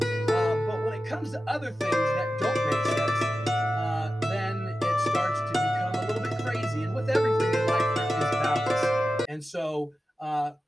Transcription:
Already playing: double bass A2
0.01 qanun B4
0.28 qanun A4
1.61 double bass A2
1.81 qanun D5
1.92 qanun C5
2.42 qanun C5 D5
2.55 qanun D5
2.72 qanun E5
2.85 qanun D5 E5
2.91 qanun D5
2.97 qanun E5
3.08 qanun D5
3.21 qanun E5
3.46 qanun F#5
4.22 qanun E5
4.81 qanun D5
5.06 qanun D5
5.15 qanun E5
5.24 double bass A2
5.54 qanun F#5
5.94 qanun E5
6.02 qanun E5
6.09 qanun E5
6.16 qanun E5
6.25 qanun E5
6.31 qanun E5
6.39 qanun E5
6.47 qanun E5
6.55 qanun E5
6.63 qanun E5
7.15 qanun A4
7.40 qanun B4
7.53 qanun C5
7.68 qanun D5
7.80 qanun E5
7.96 qanun F#5
8.10 qanun E5
8.21 qanun D5
8.32 qanun E5
8.44 qanun F#5
8.56 qanun E5
8.66 qanun C5 D5
8.83 qanun C5
8.87 double bass A2
9.19 qanun B4

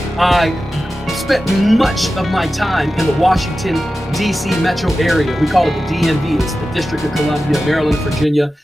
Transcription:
Already playing: picked electric bass C#1, clean electric guitar C#2 G#2 C#3 E4 G#4
0.31 clean electric guitar G#3 B4, kick, snare
0.71 clean electric guitar C#3, snare
0.89 snare
1.07 clean electric guitar G#2 C#5, snare
1.27 snare
1.46 clean electric guitar C#3, snare
1.83 picked electric bass C#1, clean electric guitar C#5, kick, snare
1.87 clean electric guitar F#2
2.03 snare
2.24 clean electric guitar F#4
2.41 snare
2.63 clean electric guitar A#3
2.98 clean electric guitar F#3 A#4, snare
3.36 clean electric guitar C#4, kick, snare
3.73 clean electric guitar A#3 A#4, snare
3.94 snare
4.12 clean electric guitar F#3, snare
4.31 snare
4.49 clean electric guitar A#3 A#4, snare
4.88 picked electric bass C#1, clean electric guitar E2, kick, snare
5.07 snare
5.27 clean electric guitar E4
5.45 snare
5.63 clean electric guitar F#3 G#4
6.02 clean electric guitar E3, snare
6.39 clean electric guitar B3 B4, kick, snare
6.77 clean electric guitar F#3, snare
6.97 snare
7.15 clean electric guitar E3 F#5, snare
7.34 snare
7.53 clean electric guitar F#3, snare
7.91 picked electric bass C#1, clean electric guitar D#2 D#5, kick, snare
8.10 snare

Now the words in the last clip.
I spent much of my time in the Washington, D.C. metro area. We call it the DMV. It's the District of Columbia, Maryland, and Virginia.